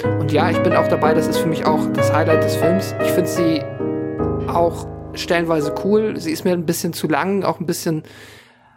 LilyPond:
<<
  \new Staff \with { instrumentName = "Grand piano" } { \time 3/4 \key gis \minor \tempo 4 = 86 << { b'8. cis''16 dis''8 ais'8 b'4 | cis''8 dis''8 e''8 dis''8 cis''8 r8 | gis'2.~ | gis'2. | } \\ { r2. | r2. | r2 <gis' b' dis''>4~ | <gis' b' dis''>2. | } >> }
  \new Staff \with { instrumentName = "Grand piano" } { \time 3/4 \key gis \minor gis,8 <gis b dis'>4 <gis b dis'>4 <gis b dis'>8 | gis,8 <g ais dis'>4 <g ais dis'>4 <g ais dis'>8 | <gis,, dis,>2.~ | <gis,, dis,>2. | }
>>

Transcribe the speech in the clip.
Und ja, ich bin auch dabei, das ist für mich auch das Highlight des Films. Ich finde sie auch stellenweise cool. Sie ist mir ein bisschen zu lang, auch ein bisschen,